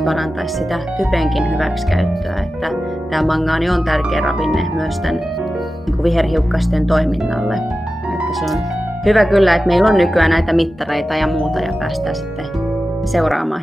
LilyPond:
<<
  \new Staff \with { instrumentName = "Vibraphone" } { \time 4/4 \key ees \minor \tempo 4 = 180 r1 | r1 | r1 | r1 |
r1 | r1 | r1 | r1 |
r8 ees''4 f''8 ges''8 f''8 ees''8 des''8 | bes'8 bes'4 des''4. r4 | }
  \new Staff \with { instrumentName = "Grand piano" } { \time 4/4 \key ees \minor << { r4 ees''8 c''8 des''8 ges''8 bes''8 g''8 | aes''8 ges''8 f''8 ees''8 d''4. ces''8 | bes'4 r2 ees'''8 des'''8 | d'''8 ces'''8 bes''8 a''8 aes''8 f''8 d''8 ees''8 |
des''8 bes'8 r2. | r4. fes''8 f''8 ges''8 aes''8 a''8 | bes''8 ces'''8 aes''8 f''8 ges''8 f''8 ees''8 des''8 | d''8 ges''8 bes''8 g''8 aes''4. r8 |
r8 <ges ges' bes'>4 <ees ees' ees''>4 <ges ges' bes'>8 <ees ees' ees''>4 | <des des' des''>4 <des des' des''>8 <fes fes' g'>4 <e e' g'>4 <b, b b'>8 | } \\ { <ges des' f'>4. <ges des' f'>8 r2 | <aes d' f'>4. r2 r8 | <ges des' f'>4. r2 r8 | <aes d' f'>2~ <aes d' f'>8 <aes d' f'>8 r4 |
<ges des' f'>8 r2 <ges des' f'>8 r4 | r4. <aes d' f'>4. r4 | <ges des' f'>4. r2 r8 | r4. <aes d' f'>4. r4 |
r1 | r1 | } >> }
  \new Staff \with { instrumentName = "Upright bass" } { \clef bass \time 4/4 \key ees \minor dis,4. bes,,4. bes,,4~ | bes,,4. f,4 f,8 ees,4~ | ees,4. bes,,4. bes,,4~ | bes,,4. f,4 f,8 ees,4~ |
ees,4. bes,,4. bes,,4~ | bes,,4. bes,4. ees,4~ | ees,4. bes,,4. bes,,4~ | bes,,4. f,4 f,8 ees,4~ |
ees,4. bes,,4. bes,,4~ | bes,,4. a,,4. aes,,4 | }
>>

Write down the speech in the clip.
parantaisi sitä typenkin hyväksikäyttöä, että tämä mangaani on tärkeä ravinne myös tämän niin viherhiukkasten toiminnalle. Että se on hyvä kyllä, että meillä on nykyään näitä mittareita ja muuta ja päästään sitten seuraamaan